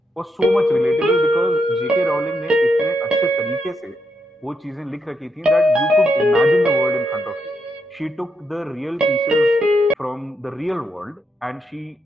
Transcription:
0, 0, Header, 1, 2, 480
1, 0, Start_track
1, 0, Tempo, 590551
1, 318, Time_signature, 12, 3, 24, 8
1, 8076, End_track
2, 0, Start_track
2, 0, Title_t, "Electric slide guitar"
2, 0, Program_c, 0, 29
2, 344, Note_on_c, 0, 70, 62
2, 798, Note_off_c, 0, 70, 0
2, 826, Note_on_c, 0, 70, 56
2, 1513, Note_off_c, 0, 70, 0
2, 1542, Note_on_c, 0, 73, 61
2, 1998, Note_off_c, 0, 73, 0
2, 2032, Note_on_c, 0, 70, 64
2, 2250, Note_off_c, 0, 70, 0
2, 2271, Note_on_c, 0, 73, 53
2, 2490, Note_off_c, 0, 73, 0
2, 2529, Note_on_c, 0, 73, 66
2, 2972, Note_off_c, 0, 73, 0
2, 4436, Note_on_c, 0, 75, 76
2, 4653, Note_off_c, 0, 75, 0
2, 4677, Note_on_c, 0, 80, 66
2, 4777, Note_off_c, 0, 80, 0
2, 4795, Note_on_c, 0, 75, 68
2, 4896, Note_off_c, 0, 75, 0
2, 4926, Note_on_c, 0, 73, 71
2, 5021, Note_off_c, 0, 73, 0
2, 5038, Note_on_c, 0, 68, 67
2, 5137, Note_off_c, 0, 68, 0
2, 5162, Note_on_c, 0, 70, 65
2, 5376, Note_off_c, 0, 70, 0
2, 5409, Note_on_c, 0, 73, 80
2, 6317, Note_off_c, 0, 73, 0
2, 7322, Note_on_c, 0, 73, 74
2, 7534, Note_off_c, 0, 73, 0
2, 7568, Note_on_c, 0, 70, 76
2, 7777, Note_off_c, 0, 70, 0
2, 7815, Note_on_c, 0, 68, 66
2, 8020, Note_off_c, 0, 68, 0
2, 8049, Note_on_c, 0, 73, 78
2, 8076, Note_off_c, 0, 73, 0
2, 8076, End_track
0, 0, End_of_file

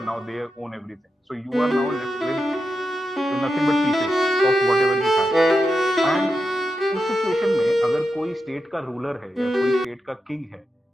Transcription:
0, 0, Header, 1, 2, 480
1, 0, Start_track
1, 0, Tempo, 735294
1, 467, Tempo, 802139
1, 947, Time_signature, 6, 3, 24, 8
1, 947, Tempo, 692841
1, 1427, Tempo, 626305
1, 3827, Tempo, 643777
1, 4787, Tempo, 672646
1, 6227, Tempo, 722022
1, 7024, End_track
2, 0, Start_track
2, 0, Title_t, "Viola"
2, 0, Program_c, 0, 41
2, 0, Note_on_c, 0, 66, 80
2, 217, Note_off_c, 0, 66, 0
2, 949, Note_on_c, 0, 59, 89
2, 1072, Note_off_c, 0, 59, 0
2, 1081, Note_on_c, 0, 67, 80
2, 1199, Note_off_c, 0, 67, 0
2, 1200, Note_on_c, 0, 66, 80
2, 1425, Note_off_c, 0, 66, 0
2, 1426, Note_on_c, 0, 64, 75
2, 1550, Note_off_c, 0, 64, 0
2, 1559, Note_on_c, 0, 62, 74
2, 1677, Note_off_c, 0, 62, 0
2, 1677, Note_on_c, 0, 66, 86
2, 2154, Note_off_c, 0, 66, 0
2, 2160, Note_on_c, 0, 61, 82
2, 2392, Note_off_c, 0, 61, 0
2, 2392, Note_on_c, 0, 62, 99
2, 2747, Note_off_c, 0, 62, 0
2, 2747, Note_on_c, 0, 64, 88
2, 2866, Note_off_c, 0, 64, 0
2, 2867, Note_on_c, 0, 66, 105
2, 3098, Note_on_c, 0, 67, 109
2, 3103, Note_off_c, 0, 66, 0
2, 3582, Note_off_c, 0, 67, 0
2, 3586, Note_on_c, 0, 69, 101
2, 3821, Note_off_c, 0, 69, 0
2, 3824, Note_on_c, 0, 52, 110
2, 3940, Note_off_c, 0, 52, 0
2, 3946, Note_on_c, 0, 67, 90
2, 4062, Note_off_c, 0, 67, 0
2, 4067, Note_on_c, 0, 66, 109
2, 4297, Note_off_c, 0, 66, 0
2, 4299, Note_on_c, 0, 64, 94
2, 4419, Note_off_c, 0, 64, 0
2, 4425, Note_on_c, 0, 62, 83
2, 4543, Note_off_c, 0, 62, 0
2, 4546, Note_on_c, 0, 66, 91
2, 4899, Note_off_c, 0, 66, 0
2, 4910, Note_on_c, 0, 67, 83
2, 5023, Note_off_c, 0, 67, 0
2, 5031, Note_on_c, 0, 69, 88
2, 5261, Note_off_c, 0, 69, 0
2, 5274, Note_on_c, 0, 70, 91
2, 5990, Note_off_c, 0, 70, 0
2, 6706, Note_on_c, 0, 59, 93
2, 6821, Note_on_c, 0, 67, 89
2, 6826, Note_off_c, 0, 59, 0
2, 6944, Note_off_c, 0, 67, 0
2, 6948, Note_on_c, 0, 66, 96
2, 7024, Note_off_c, 0, 66, 0
2, 7024, End_track
0, 0, End_of_file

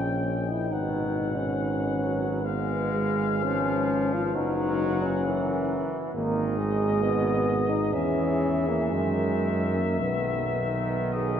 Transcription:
0, 0, Header, 1, 6, 480
1, 0, Start_track
1, 0, Tempo, 859599
1, 1371, Time_signature, 4, 2, 24, 8
1, 1371, Tempo, 996678
1, 1851, Tempo, 914634
1, 2331, Tempo, 894188
1, 4251, Tempo, 993377
1, 4731, Tempo, 1098901
1, 5806, End_track
2, 0, Start_track
2, 0, Title_t, "Flugelhorn"
2, 0, Program_c, 0, 56
2, 0, Note_on_c, 0, 79, 62
2, 402, Note_on_c, 0, 78, 58
2, 410, Note_off_c, 0, 79, 0
2, 1367, Note_on_c, 0, 77, 69
2, 1374, Note_off_c, 0, 78, 0
2, 2327, Note_off_c, 0, 77, 0
2, 2330, Note_on_c, 0, 78, 70
2, 3128, Note_off_c, 0, 78, 0
2, 3290, Note_on_c, 0, 75, 69
2, 4245, Note_on_c, 0, 76, 68
2, 4253, Note_off_c, 0, 75, 0
2, 5686, Note_on_c, 0, 75, 72
2, 5693, Note_off_c, 0, 76, 0
2, 5806, Note_off_c, 0, 75, 0
2, 5806, End_track
3, 0, Start_track
3, 0, Title_t, "French horn section"
3, 0, Program_c, 1, 60
3, 0, Note_on_c, 1, 75, 55
3, 381, Note_off_c, 1, 75, 0
3, 402, Note_on_c, 1, 71, 64
3, 2812, Note_off_c, 1, 71, 0
3, 2812, Note_on_c, 1, 70, 76
3, 3208, Note_off_c, 1, 70, 0
3, 3299, Note_on_c, 1, 68, 69
3, 4714, Note_off_c, 1, 68, 0
3, 4737, Note_on_c, 1, 70, 73
3, 5203, Note_off_c, 1, 70, 0
3, 5203, Note_on_c, 1, 71, 63
3, 5633, Note_off_c, 1, 71, 0
3, 5697, Note_on_c, 1, 68, 87
3, 5806, Note_off_c, 1, 68, 0
3, 5806, End_track
4, 0, Start_track
4, 0, Title_t, "Euphonium"
4, 0, Program_c, 2, 58
4, 0, Note_on_c, 2, 61, 86
4, 284, Note_on_c, 2, 64, 80
4, 293, Note_off_c, 2, 61, 0
4, 396, Note_on_c, 2, 63, 79
4, 404, Note_off_c, 2, 64, 0
4, 757, Note_on_c, 2, 61, 80
4, 765, Note_off_c, 2, 63, 0
4, 1359, Note_off_c, 2, 61, 0
4, 1362, Note_on_c, 2, 59, 77
4, 1596, Note_off_c, 2, 59, 0
4, 1599, Note_on_c, 2, 56, 90
4, 1843, Note_on_c, 2, 61, 100
4, 1850, Note_off_c, 2, 56, 0
4, 2211, Note_on_c, 2, 65, 88
4, 2219, Note_off_c, 2, 61, 0
4, 2325, Note_on_c, 2, 63, 104
4, 2332, Note_off_c, 2, 65, 0
4, 2686, Note_on_c, 2, 61, 91
4, 2694, Note_off_c, 2, 63, 0
4, 3142, Note_off_c, 2, 61, 0
4, 3283, Note_on_c, 2, 58, 100
4, 3518, Note_on_c, 2, 56, 85
4, 3526, Note_off_c, 2, 58, 0
4, 3756, Note_on_c, 2, 59, 100
4, 3764, Note_off_c, 2, 56, 0
4, 4117, Note_on_c, 2, 63, 88
4, 4125, Note_off_c, 2, 59, 0
4, 4249, Note_on_c, 2, 61, 97
4, 4257, Note_off_c, 2, 63, 0
4, 4606, Note_on_c, 2, 58, 83
4, 4613, Note_off_c, 2, 61, 0
4, 4727, Note_on_c, 2, 56, 88
4, 4734, Note_off_c, 2, 58, 0
4, 5085, Note_on_c, 2, 58, 81
4, 5091, Note_off_c, 2, 56, 0
4, 5204, Note_on_c, 2, 59, 80
4, 5210, Note_off_c, 2, 58, 0
4, 5806, Note_off_c, 2, 59, 0
4, 5806, End_track
5, 0, Start_track
5, 0, Title_t, "Trombone"
5, 0, Program_c, 3, 57
5, 0, Note_on_c, 3, 49, 65
5, 258, Note_off_c, 3, 49, 0
5, 398, Note_on_c, 3, 47, 78
5, 877, Note_on_c, 3, 51, 66
5, 886, Note_off_c, 3, 47, 0
5, 1109, Note_on_c, 3, 54, 73
5, 1118, Note_off_c, 3, 51, 0
5, 1357, Note_off_c, 3, 54, 0
5, 1361, Note_on_c, 3, 56, 85
5, 1842, Note_on_c, 3, 53, 81
5, 1849, Note_off_c, 3, 56, 0
5, 2324, Note_on_c, 3, 54, 90
5, 2332, Note_off_c, 3, 53, 0
5, 2808, Note_on_c, 3, 52, 83
5, 2816, Note_off_c, 3, 54, 0
5, 3286, Note_off_c, 3, 52, 0
5, 3289, Note_on_c, 3, 51, 80
5, 3760, Note_on_c, 3, 47, 74
5, 3768, Note_off_c, 3, 51, 0
5, 4092, Note_off_c, 3, 47, 0
5, 4246, Note_on_c, 3, 52, 86
5, 4731, Note_on_c, 3, 51, 89
5, 4738, Note_off_c, 3, 52, 0
5, 5199, Note_off_c, 3, 51, 0
5, 5201, Note_on_c, 3, 51, 85
5, 5806, Note_off_c, 3, 51, 0
5, 5806, End_track
6, 0, Start_track
6, 0, Title_t, "Tuba"
6, 0, Program_c, 4, 58
6, 0, Note_on_c, 4, 34, 64
6, 395, Note_on_c, 4, 32, 64
6, 404, Note_off_c, 4, 34, 0
6, 2322, Note_on_c, 4, 30, 74
6, 2330, Note_off_c, 4, 32, 0
6, 3140, Note_off_c, 4, 30, 0
6, 3281, Note_on_c, 4, 32, 72
6, 4244, Note_on_c, 4, 40, 65
6, 4252, Note_off_c, 4, 32, 0
6, 4724, Note_on_c, 4, 42, 73
6, 4731, Note_off_c, 4, 40, 0
6, 5196, Note_on_c, 4, 35, 70
6, 5202, Note_off_c, 4, 42, 0
6, 5806, Note_off_c, 4, 35, 0
6, 5806, End_track
0, 0, End_of_file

